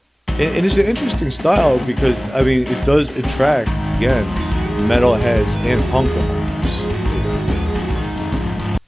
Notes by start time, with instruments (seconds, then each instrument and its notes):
0.28 overdriven electric guitar G#2 F#3 C4 D#4, kick, ride
0.55 muted overdriven electric guitar stroke, snare, ride
0.70 muted overdriven electric guitar stroke, kick, snare, ride
0.97 overdriven electric guitar G#2 F#3 C4 D#4, snare, ride
1.13 muted overdriven electric guitar stroke, kick, ride
1.40 muted overdriven electric guitar stroke, snare, ride
1.55 overdriven electric guitar C#3 G#3 B3 F4, kick, snare, ride
1.83 muted overdriven electric guitar stroke, snare, ride
1.97 overdriven electric guitar G#2 F#3 C4 D#4, kick, ride
2.24 muted overdriven electric guitar stroke, snare, ride
2.40 muted overdriven electric guitar stroke, kick, snare, ride
2.66 overdriven electric guitar G#2 F#3 C4 D#4, snare, ride
2.82 muted overdriven electric guitar stroke, kick, ride
3.08 muted overdriven electric guitar stroke, snare, ride
3.24 overdriven electric guitar D#3 A#3 C#4 G4, kick, snare, ride
3.51 muted overdriven electric guitar stroke, snare, ride
3.67 upright bass G#1, overdriven electric guitar G#2 D#3, kick, ride
3.94 upright bass G#1, snare, ride
4.09 upright bass D#2, overdriven electric guitar G#2 F3, kick, snare, ride
4.36 upright bass D#2, overdriven electric guitar G#2 F3, snare, ride
4.40 electric slide guitar D#4
4.51 upright bass F2, overdriven electric guitar G#2 D#3, kick, ride
4.55 electric slide guitar F#4
4.69 electric slide guitar G#4
4.78 upright bass F2, snare, ride
4.93 overdriven electric guitar G#2 F3, upright bass G#2, kick, snare, ride
5.20 overdriven electric guitar G#2 F3, upright bass G#2, snare, ride
5.36 upright bass G#1, overdriven electric guitar G#2 D#3, kick, ride
5.55 electric slide guitar B4
5.63 upright bass G#1, snare, ride
5.67 electric slide guitar G#4
5.78 upright bass D#2, overdriven electric guitar G#2 F3, electric slide guitar F#4, kick, snare, ride
5.95 electric slide guitar G#4
6.05 upright bass D#2, overdriven electric guitar G#2 F3, snare, ride
6.20 upright bass F2, overdriven electric guitar G#2 D#3, kick, ride
6.48 upright bass F2, snare, ride
6.62 overdriven electric guitar G#2 F3, upright bass G#2, electric slide guitar B4, kick, snare, ride
6.79 electric slide guitar G#4
6.90 overdriven electric guitar G#2 F3, upright bass G#2, snare, ride
6.94 electric slide guitar F#4
7.05 upright bass G#1, overdriven electric guitar G#2 D#3, electric slide guitar B4, kick, ride
7.23 electric slide guitar G#4
7.32 upright bass G#1, snare, ride
7.38 electric slide guitar F#4
7.48 upright bass D#2, overdriven electric guitar G#2 F3, electric slide guitar B4, kick, snare, ride
7.66 electric slide guitar G#4
7.74 upright bass D#2, overdriven electric guitar G#2 F3, snare, ride
7.81 electric slide guitar F#4
7.89 upright bass F2, overdriven electric guitar G#2 D#3, kick, snare, ride
7.95 electric slide guitar D#4
8.16 upright bass F2, snare, ride
8.32 overdriven electric guitar G#2 F3, upright bass G#2, kick, snare, ride
8.58 upright bass G#2, overdriven electric guitar G#2 F3, snare, ride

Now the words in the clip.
and, and it's an interesting style because I mean it does attract again metalheads and punk rockers. You know.